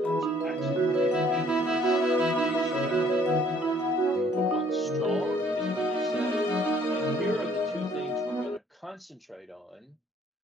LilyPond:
<<
  \new Staff \with { instrumentName = "Vibraphone" } { \time 6/4 \key b \major \tempo 4 = 168 b''8 r8 e''8 cis''8 r8 b'8 fis''8 r8 b''8 fis''8 r8 b'8 | b''8 r8 e''8 cis''8 r8 b'8 fis''8 r8 b''8 fis''8 r8 b'8 | fis''8 r8 cis''8 ais'8 r8 gis'8 dis''8 r8 fis''8 dis''8 r8 gis'8 | fis''8 r8 cis''8 ais'8 r8 gis'8 dis''8 r8 fis''8 dis''8 r8 gis'8 | }
  \new Staff \with { instrumentName = "String section" } { \time 6/4 \key b \major <b e''>1.~ | <b e''>1~ <b e''>4. r8 | <ais dis''>1.~ | <ais dis''>1~ <ais dis''>4. r8 | }
  \new Staff \with { instrumentName = "Marimba" } { \time 6/4 \key b \major r8 dis'8 b'8 r8 fis'8 cis''8 r4 e'8 r8 fis'8 r8 | r8 dis'8 b'8 r8 fis'8 cis''8 r4 e'8 r8 fis'8 r8 | r8 dis'8 ais'8 r8 gis'8 b'8 r4 fis'8 r4. | r8 dis'8 ais'8 r8 gis'8 b'8 r4 fis'8 r4. | }
  \new Staff \with { instrumentName = "Soprano saxophone" } { \time 6/4 \key b \major e'8 e'8 e'8 e'8 e'8 e'8 e'8 e'8 e'8 e'8 e'8 e'8 | e'8 e'8 e'8 e'8 e'8 e'8 e'8 e'8 e'8 e'8 e'8 r8 | dis'8 dis'8 dis'8 dis'8 dis'8 dis'8 dis'8 dis'8 dis'8 dis'8 dis'8 dis'8 | dis'8 dis'8 dis'8 dis'8 dis'8 dis'8 dis'8 dis'8 dis'8 dis'8 dis'8 r8 | }
  \new Staff \with { instrumentName = "Pipe organ" } { \clef bass \time 6/4 \key b \major e8 r4 cis8 e8 r8 dis8 e8 r4 cis'8 r8 | e8 r4 cis8 e8 r8 dis8 e8 r4 cis'8 r8 | fis8 r4 cis8 fis8 r4 fis8 r4 b8 r8 | fis8 r4 cis8 fis8 r4 fis8 r4 b8 r8 | }
>>